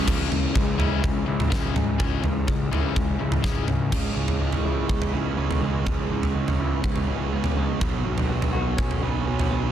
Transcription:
<<
  \new Staff \with { instrumentName = "Clean electric guitar" } { \time 4/4 \key cis \minor \tempo 4 = 124 cis8 e8 gis8 e'8 cis'8 e'8 gis8 cis'8 | cis8 e8 gis8 e'8 cis'8 e'8 gis8 cis'8 | cis8 e8 gis8 e'8 b8 gis8 b8 gis8 | cis8 e8 gis8 e'8 b8 gis8 b8 gis8 |
b,8 fis8 b8 fis'8 cis'8 b8 cis'8 b8 | }
  \new Staff \with { instrumentName = "Distorted electric guitar" } { \clef bass \time 4/4 \key cis \minor r1 | r1 | <cis gis cis'>2~ <cis gis cis'>8 <cis gis cis'>8 <cis gis cis'>4 | <cis gis cis'>2~ <cis gis cis'>8 <cis gis cis'>8 <cis gis cis'>4 |
<b, fis b>2~ <b, fis b>8 <b, fis b>8 <b, fis b>4 | }
  \new Staff \with { instrumentName = "Overdriven electric guitar" } { \clef bass \time 4/4 \key cis \minor <cis gis cis'>8 <cis gis>8 <cis gis>8 <cis gis cis'>8 <cis gis>8 <cis gis>8 <cis gis cis'>8 <cis gis>8 | <cis gis cis'>8 <cis gis>8 <cis gis>8 <cis gis cis'>8 <cis gis>8 <cis gis>8 <cis gis cis'>8 <cis gis>8 | r1 | r1 |
r1 | }
  \new Staff \with { instrumentName = "Picked electric bass" } { \clef bass \time 4/4 \key cis \minor cis,8 cis,8 cis,4 cis,8 cis,8 cis,8 cis,8 | cis,8 cis,8 cis,8 cis,8 cis,8 cis,8 cis,8 cis,8 | cis,8 cis,8 cis,8 cis,8 cis,8 cis,8 cis,8 cis,8 | cis,8 cis,8 cis,8 cis,8 cis,8 cis,8 cis,8 cis,8 |
b,,8 b,,8 b,,8 b,,8 r8 b,,8 b,,8 b,,8 | }
  \new DrumStaff \with { instrumentName = "Drums" } \drummode { \time 4/4 <cymc bd tomfh>8 tomfh8 bd8 tomfh8 <bd tomfh>8. <tomfh toml>16 <bd sn>8 <tomfh toml>8 | <bd tomfh>8 tomfh8 bd8 tomfh8 <bd tomfh>8. <tomfh toml>16 <bd sn>8 <tomfh toml>8 | <cymc bd tomfh>8. tomfh16 r16 tomfh8. bd16 tomfh8. r16 tomfh8. | <bd tomfh>8. tomfh16 r16 tomfh8. bd16 tomfh8. r16 tomfh8. |
<bd tomfh>8. tomfh16 r16 tomfh8. bd16 tomfh8. r16 tomfh8. | }
>>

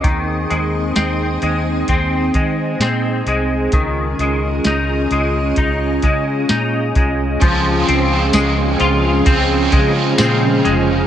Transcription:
<<
  \new Staff \with { instrumentName = "String machine" } { \time 4/4 \key des \major \tempo 4 = 65 << { <c' ees' ees''>1 | <des' f' ees''>1 | <des aes' f''>1 | } \\ { aes'1~ | aes'1 | c''1 | } >> }
  \new Staff \with { instrumentName = "Clean electric guitar" } { \clef bass \time 4/4 \key des \major ees8 aes8 c'8 aes8 c'8 aes8 c'8 aes8 | ees8 aes8 ees'8 aes8 ees'8 aes8 ees'8 aes8 | f8 c'8 aes8 f'8 c'8 aes8 c'8 aes8 | }
  \new Staff \with { instrumentName = "Overdriven electric guitar" } { \clef bass \time 4/4 \key des \major r1 | r1 | <des f aes c' f'>2 <des f aes c' f'>2 | }
  \new Staff \with { instrumentName = "Fingered electric bass" } { \clef bass \time 4/4 \key des \major ees,8 ees,8 ees,8 ees,8 ees,8 ees8 bes,8 c,8 | des,8 des,8 des,8 des,8 des,8 des8 bes,8 c,8 | des,8 des,8 des,8 des,8 des,8 des8 bes,8 f,,8 | }
  \new DrumStaff \with { instrumentName = "Drums" } \drummode { \time 4/4 <hh bd>8 hh8 <hh sn>8 hh8 <hh bd>8 <hh bd>8 <hh sn>8 hh8 | <hh bd>8 hh8 <hh sn>8 hh8 <hh bd>8 <hh bd>8 <hh sn>8 <hh bd>8 | <hh bd>8 hh8 <hh sn tamb>8 hh8 <hh bd>8 <hh bd>8 <hh sn tamb>8 hh8 | }
>>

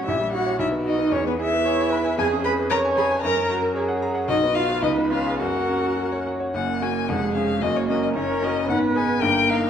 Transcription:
<<
  \new Staff \with { instrumentName = "Violin" } { \time 2/4 \key e \major \tempo 4 = 112 e''8 fis''8 e''8 dis''8 | cis''16 b'16 e''4. | \key fis \major gis''8 b''8 ais''8 gis''8 | ais''8 r4. |
dis''8 eis''8 dis''8 eis''8 | fis''4. r8 | fis''8 gis''8 fis''8 eis''8 | dis''16 cis''16 dis''16 dis''16 cis''8 dis''8 |
fis''8 gis''8 g''8 eis''8 | }
  \new Staff \with { instrumentName = "Viola" } { \time 2/4 \key e \major g'4 fis'4 | gis'4 cis''8 b'8 | \key fis \major gis'4 cis''4 | ais'4 gis'4 |
fis'4 b'4 | ais'4. r8 | r4 gis'4 | fis'4 ais'4 |
b'4 ais'4 | }
  \new Staff \with { instrumentName = "Cello" } { \time 2/4 \key e \major e'8 fis'8 e'8 dis'8 | cis'16 b16 e'4. | \key fis \major gis'8 b'8 ais'8 gis'8 | ais'8 r4. |
dis'8 eis'8 dis'8 eis'8 | fis'4. r8 | ais4 gis4 | ais4 cis'4 |
b4 ais4 | }
  \new Staff \with { instrumentName = "Grand piano" } { \time 2/4 \key e \major ais,,16 g16 e'16 cis''16 b,,16 b16 fis'16 b'16 | e,16 b16 gis'16 b'16 gis'16 gis''16 b''16 gis''16 | \key fis \major eis,16 cis'16 gis'16 b'16 cis''16 gis''16 b''16 gis''16 | fis,16 cis'16 fis'16 ais'16 cis''16 fis''16 ais''16 fis''16 |
b,,16 b16 fis'16 b'16 cis,16 b16 cis'16 gis'16 | fis,16 ais16 cis'16 fis'16 ais'16 cis''16 fis''16 cis''16 | <fis,, fis,>8 <ais cis' fis'>8 <eis,, eis,>8 <cis' gis'>8 | <fis,, fis,>8 <cis' fis' ais'>8 <fis,, fis,>8 <cis' fis' ais'>8 |
<gis,, gis,>8 <b dis' gis'>8 <g,, g,>8 <ais dis' ais'>8 | }
>>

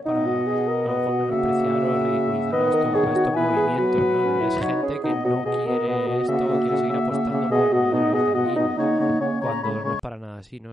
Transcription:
<<
  \new Staff \with { instrumentName = "Flute" } { \time 3/4 \key b \major \tempo 4 = 144 fis''2 fis''4 | fis''2. | fis''2 gis''4 | fis''2 fis''8 r8 |
fis''8 fis''8 fis''8 fis''8 fis''8 fis''8 | fis''8 fis''8 fis''8 fis''8 fis''8 fis''8 | \key fis \major fis''8 fis''8 fis''8 fis''8 fis''8 fis''8 | fis''8 fis''8 fis''8 ais''8 b''8 cis'''8 | }
  \new Staff \with { instrumentName = "Oboe" } { \time 3/4 \key b \major dis''2 dis''4 | e''2. | dis''4 cis''4 b'4 | b'2 cis''8 r8 |
dis''8 dis''8 dis''8 dis''8 dis''8 dis''8 | e''8 e''8 e''8 e''8 e''8 e''8 | \key fis \major dis''8 dis''8 dis''8 dis''8 dis''8 dis''8 | cis''8 cis''8 cis''8 cis''8 cis''8 cis''8 | }
  \new Staff \with { instrumentName = "Bassoon" } { \time 3/4 \key b \major dis'8 fis'8 gis'8 ais'8 b'8 fis'8~ | fis'2~ fis'8 r8 | b'8 ais'8 gis'8 fis'8 e'8 gis'8 | fis'4. e'8 dis'8 cis'8 |
dis'8 fis'8 gis'8 ais'8 b'8 fis'8~ | fis'2~ fis'8 r8 | \key fis \major gis'8 fis'8 dis'8 gis'8 fis'16 eis'16 dis'8 | dis'4 cis'4 r4 | }
  \new Staff \with { instrumentName = "Clarinet" } { \time 3/4 \key b \major b2 b4 | ais2. | b2 b4 | b4 cis'8 e'8 fis'8 gis'8 |
b8 b8 b8 b8 b8 b8 | ais8 ais8 ais8 ais8 ais8 ais8 | \key fis \major b8 b8 b8 b8 b8 b8 | ais8 ais8 ais8 ais8 gis8 gis8 | }
  \new Staff \with { instrumentName = "French horn" } { \clef bass \time 3/4 \key b \major b,2. | cis2. | dis2 e4 | fis2 fis8 r8 |
b,8 b,8 b,8 b,8 b,8 b,8 | cis8 cis8 cis8 cis8 cis8 cis8 | \key fis \major b,8 b,8 b,8 b,8 b,8 b,8 | cis8 cis8 cis8 cis8 cis8 cis8 | }
>>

